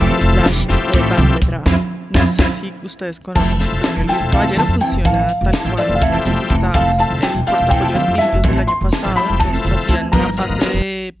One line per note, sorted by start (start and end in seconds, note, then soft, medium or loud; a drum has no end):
0.00 0.12 E3 medium
0.00 0.47 F3 medium
0.00 0.12 A3 medium
0.00 0.47 A3 medium
0.00 0.12 C4 medium
0.00 0.47 C4 medium
0.00 0.48 E4 medium
0.00 0.12 G4 medium
0.00 0.48 A4 loud
0.21 0.40 F1 medium
0.21 closed hi-hat medium
0.21 low conga soft
0.33 low conga medium
0.45 0.64 E1 medium
0.45 0.60 E3 medium
0.45 0.60 A3 medium
0.45 0.60 C4 medium
0.45 0.61 G4 medium
0.45 snare loud
0.45 closed hi-hat medium
0.56 high conga medium
0.68 0.79 F1 medium
0.68 1.37 F3 medium
0.68 1.37 A3 medium
0.68 0.84 A3 soft
0.68 1.37 C4 medium
0.68 0.84 C4 soft
0.68 1.38 E4 medium
0.68 0.84 G4 medium
0.68 1.38 G4 medium
0.68 snare soft
0.68 closed hi-hat medium
0.93 1.12 A1 medium
0.93 1.08 E3 medium
0.93 1.08 A3 medium
0.93 1.08 C4 medium
0.93 1.08 G4 medium
0.93 kick loud
0.93 closed hi-hat medium
1.17 1.27 C2 medium
1.17 1.33 A3 medium
1.17 1.33 C4 medium
1.17 1.33 G4 medium
1.17 closed hi-hat medium
1.17 high conga medium
1.17 low conga medium
1.41 1.51 E1 medium
1.41 kick medium
1.41 closed hi-hat medium
1.66 1.75 F2 medium
1.66 1.74 C4 medium
1.66 1.74 C4 loud
1.66 1.74 E4 medium
1.66 1.74 F4 medium
1.66 1.74 F4 loud
1.66 kick medium
1.66 snare medium
1.66 high conga loud
2.14 2.24 F2 medium
2.14 2.23 C4 medium
2.14 2.23 E4 medium
2.14 2.23 E4 loud
2.14 2.23 F4 medium
2.14 kick medium
2.14 snare loud
2.14 high conga loud
2.38 2.48 F2 medium
2.38 2.47 C4 loud
2.38 2.47 C4 medium
2.38 2.47 E4 medium
2.38 2.47 F4 loud
2.38 2.47 F4 medium
2.38 kick medium
2.38 snare medium
2.38 high conga medium
3.35 3.64 F1 medium
3.35 3.50 E3 medium
3.35 3.53 F3 medium
3.35 3.53 A3 medium
3.35 3.53 C4 medium
3.35 3.50 C4 medium
3.35 3.50 E4 medium
3.35 3.53 E4 medium
3.35 3.53 G4 medium
3.35 3.51 A4 medium
3.35 4.10 A5 medium
3.35 kick medium
3.35 crash medium
3.35 high conga medium
3.35 low conga soft
3.48 low conga soft
3.59 3.94 F3 medium
3.59 3.94 A3 medium
3.59 3.94 C4 medium
3.59 3.94 E4 medium
3.59 3.94 A4 medium
3.59 snare soft
3.59 closed hi-hat medium
3.72 3.81 F1 medium
3.72 low conga medium
3.83 3.99 E3 soft
3.83 3.99 C4 soft
3.83 3.99 E4 medium
3.83 3.99 A4 soft
3.83 snare loud
3.83 closed hi-hat medium
3.96 4.06 E1 medium
3.96 high conga medium
4.07 4.76 F3 medium
4.07 4.76 A3 medium
4.07 4.76 C4 medium
4.07 4.23 C4 soft
4.07 4.77 E4 medium
4.07 4.23 E4 soft
4.07 4.23 A4 soft
4.07 4.77 A4 medium
4.07 4.34 G5 medium
4.07 muted upright bass stroke soft
4.07 snare soft
4.07 closed hi-hat medium
4.07 low conga soft
4.20 4.43 E1 medium
4.32 4.47 E3 medium
4.32 4.47 C4 medium
4.32 4.47 E4 medium
4.32 4.47 A4 medium
4.32 4.39 F5 medium
4.32 kick loud
4.32 closed hi-hat medium
4.43 4.53 F1 medium
4.57 4.80 A5 medium
4.57 snare soft
4.57 closed hi-hat medium
4.57 high conga medium
4.57 low conga medium
4.68 4.78 F2 medium
4.68 low conga soft
4.80 4.95 E3 soft
4.80 4.95 C4 soft
4.80 4.95 E4 soft
4.80 4.96 A4 medium
4.80 4.86 G5 medium
4.80 closed hi-hat medium
4.92 5.05 F1 medium
5.05 5.24 A1 medium
5.05 5.20 E3 medium
5.05 5.20 C4 medium
5.05 5.20 E4 medium
5.05 5.20 A4 medium
5.05 5.80 F5 medium
5.05 kick loud
5.05 closed hi-hat medium
5.05 high conga medium
5.05 low conga soft
5.18 low conga soft
5.29 closed hi-hat medium
5.41 5.50 F1 medium
5.41 low conga medium
5.53 5.68 E3 soft
5.53 5.68 C4 medium
5.53 5.68 E4 medium
5.53 5.68 A4 medium
5.53 snare loud
5.53 closed hi-hat medium
5.64 5.74 A1 medium
5.64 5.74 F3 medium
5.64 5.74 A3 medium
5.64 5.74 C4 medium
5.64 5.74 E4 medium
5.64 5.74 G4 medium
5.64 high conga medium
5.77 6.03 F3 medium
5.77 6.03 A3 medium
5.77 6.03 C4 medium
5.77 6.04 E4 medium
5.77 6.04 A4 medium
5.77 5.96 D5 medium
5.77 closed hi-hat medium
5.77 low conga soft
5.89 6.18 F1 medium
5.95 6.02 F5 medium
6.01 6.16 E3 medium
6.01 6.16 C4 medium
6.01 6.17 E4 medium
6.01 6.17 A4 medium
6.01 6.53 E5 medium
6.01 kick loud
6.01 closed hi-hat medium
6.12 6.56 F3 medium
6.12 6.56 A3 medium
6.12 6.56 C4 medium
6.12 6.56 E4 medium
6.12 6.56 G4 medium
6.25 6.35 F1 medium
6.25 6.41 C4 soft
6.25 6.41 E4 soft
6.25 6.40 A4 soft
6.25 closed hi-hat medium
6.25 high conga medium
6.25 low conga medium
6.39 low conga soft
6.50 6.69 F1 medium
6.50 6.65 E3 medium
6.50 6.65 C4 medium
6.50 6.65 E4 medium
6.50 6.65 A4 medium
6.50 kick medium
6.50 closed hi-hat medium
6.50 low conga soft
6.74 7.02 F1 medium
6.74 6.89 E3 medium
6.74 6.91 F3 medium
6.74 6.92 A3 medium
6.74 6.89 C4 medium
6.74 6.92 C4 medium
6.74 6.89 E4 medium
6.74 6.92 E4 medium
6.74 6.89 A4 medium
6.74 6.92 A4 medium
6.74 7.00 F5 medium
6.74 kick loud
6.74 closed hi-hat medium
6.74 high conga medium
6.74 low conga soft
6.98 7.33 F3 medium
6.98 7.33 A3 medium
6.98 7.33 C4 medium
6.98 7.33 E4 medium
6.98 7.33 A4 medium
6.98 7.24 A5 medium
6.98 closed hi-hat medium
7.10 7.20 F1 medium
7.10 low conga medium
7.22 7.38 E3 soft
7.22 7.38 C4 medium
7.22 7.38 E4 medium
7.22 7.38 A4 medium
7.22 7.48 G5 medium
7.22 muted upright bass stroke soft
7.22 snare loud
7.22 closed hi-hat medium
7.34 7.44 E1 medium
7.34 high conga medium
7.47 8.15 F3 medium
7.47 8.15 A3 medium
7.47 8.15 C4 medium
7.47 7.62 C4 soft
7.47 8.16 E4 medium
7.47 7.62 E4 soft
7.47 8.16 G4 medium
7.47 7.62 A4 soft
7.47 7.72 F5 medium
7.47 muted upright bass stroke soft
7.47 closed hi-hat medium
7.47 low conga soft
7.59 7.83 E1 medium
7.70 7.86 E3 medium
7.70 7.86 C4 medium
7.70 7.86 E4 medium
7.70 7.86 A4 medium
7.70 7.96 G5 medium
7.70 kick loud
7.70 closed hi-hat medium
7.83 7.93 F1 medium
7.94 8.17 F5 medium
7.94 closed hi-hat medium
7.94 high conga medium
7.94 low conga medium
8.08 8.17 F2 medium
8.08 low conga soft
8.18 8.34 E3 medium
8.18 8.34 C4 soft
8.18 8.35 E4 medium
8.18 8.35 A4 medium
8.18 8.69 E5 medium
8.18 snare soft
8.18 closed hi-hat medium
8.18 low conga soft
8.32 8.44 F1 medium
8.44 8.63 A1 medium
8.44 8.58 E3 medium
8.44 8.59 C4 medium
8.44 8.59 E4 medium
8.44 8.59 A4 medium
8.44 kick loud
8.44 closed hi-hat medium
8.44 high conga loud
8.57 low conga soft
8.67 9.17 C6 medium
8.67 closed hi-hat medium
8.81 8.90 F1 medium
8.81 low conga medium
8.92 9.07 E3 medium
8.92 9.07 C4 medium
8.92 9.07 E4 soft
8.92 9.07 A4 medium
8.92 snare loud
8.92 closed hi-hat medium
9.03 9.14 A1 medium
9.03 9.12 F3 medium
9.03 9.13 A3 medium
9.03 9.13 C4 medium
9.03 9.13 E4 medium
9.03 9.13 A4 medium
9.03 high conga medium
9.16 9.42 F3 medium
9.16 9.42 A3 medium
9.16 9.42 C4 medium
9.16 9.32 C4 soft
9.16 9.31 E4 soft
9.16 9.43 E4 medium
9.16 9.42 G4 medium
9.16 9.31 A4 soft
9.16 9.41 B5 medium
9.16 closed hi-hat medium
9.29 9.57 F1 medium
9.39 9.55 E3 medium
9.39 9.55 C4 medium
9.39 9.55 E4 medium
9.39 9.55 A4 medium
9.39 9.90 A5 medium
9.39 kick loud
9.39 snare soft
9.39 closed hi-hat medium
9.53 9.95 F3 medium
9.53 9.95 A3 medium
9.53 9.96 C4 medium
9.53 9.96 E4 medium
9.53 9.96 A4 medium
9.53 low conga soft
9.64 9.74 F1 medium
9.64 closed hi-hat medium
9.64 low conga medium
9.88 10.07 D2 medium
9.88 10.03 E3 soft
9.88 10.04 C4 soft
9.88 10.04 E4 medium
9.88 10.04 A4 soft
9.88 kick medium
9.88 closed hi-hat medium
9.88 low conga soft
10.12 10.41 G1 medium
10.12 10.30 F3 medium
10.12 10.28 F3 medium
10.12 10.30 A#3 medium
10.12 10.30 B3 medium
10.12 10.28 B3 medium
10.12 10.30 D#4 medium
10.12 10.28 D#4 medium
10.12 10.30 G4 medium
10.12 10.28 A#4 medium
10.12 10.57 A#5 medium
10.12 kick loud
10.12 closed hi-hat medium
10.12 high conga medium
10.12 low conga soft
10.25 low conga soft
10.37 10.71 F3 medium
10.37 10.71 A#3 medium
10.37 10.72 B3 medium
10.37 10.72 D#4 medium
10.37 10.72 A#4 medium
10.37 closed hi-hat medium
10.49 10.59 G1 medium
10.49 low conga medium
10.61 10.76 F3 soft
10.61 10.76 B3 medium
10.61 10.76 D#4 medium
10.61 10.76 A#4 medium
10.61 snare loud
10.61 closed hi-hat medium
10.73 10.82 F1 medium
10.73 high conga medium